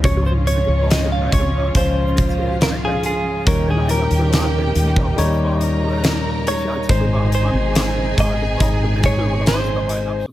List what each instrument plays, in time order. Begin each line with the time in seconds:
Already playing: string section C#3
0.02 fretless electric bass C#2, tine electric piano G#2 F3 C#4 C#5, string section G#3 C#4 F4, violin section C#4 C#5, clean electric guitar C#5, kick, closed hi-hat
0.26 clean electric guitar C5
0.47 clean electric guitar C#5, closed hi-hat
0.68 fretless electric bass C#2
0.91 clean electric guitar D#5, snare, closed hi-hat
1.12 clean electric guitar F5
1.32 fretless electric bass C#2, clean electric guitar C#5, kick, closed hi-hat
1.75 fretless electric bass C#2, tine electric piano F3 C#4 F4, clean electric guitar C5, kick, closed hi-hat
2.17 violin section F4 F5, kick, closed hi-hat
2.61 clean electric guitar A#4, snare, closed hi-hat
2.85 clean electric guitar G#4
3.03 clean electric guitar G#4, closed hi-hat
3.46 fretless electric bass D#2, tine electric piano A#2 G3 D#4 C#5, string section G3 A#3 D#4, violin section G4 G5, clean electric guitar A#4, kick, closed hi-hat
3.71 clean electric guitar G#4
3.89 clean electric guitar A#4, closed hi-hat
4.11 fretless electric bass D#2, closed hi-hat
4.33 snare, closed hi-hat
4.75 fretless electric bass D#2, closed hi-hat
4.96 kick
5.17 fretless electric bass D#2, tine electric piano G3 D#4 C#5, closed hi-hat
5.61 violin section A#4 A#5, closed hi-hat
6.04 snare, closed hi-hat
6.47 clean electric guitar C#5, closed hi-hat
6.89 fretless electric bass G#1, tine electric piano G#2 D#3 G#3 D#4 C5, string section C3 D#3 G#3, violin section G#4 G#5, clean electric guitar C5, kick, closed hi-hat
7.32 clean electric guitar C5, closed hi-hat
7.53 fretless electric bass G#1
7.75 snare, closed hi-hat
8.18 fretless electric bass G#1, clean electric guitar D#5, kick, closed hi-hat
8.60 fretless electric bass G#1, tine electric piano G#3 D#4 D#5, kick, closed hi-hat
9.03 clean electric guitar C#5, kick, closed hi-hat
9.46 clean electric guitar C5, snare, closed hi-hat
9.89 closed hi-hat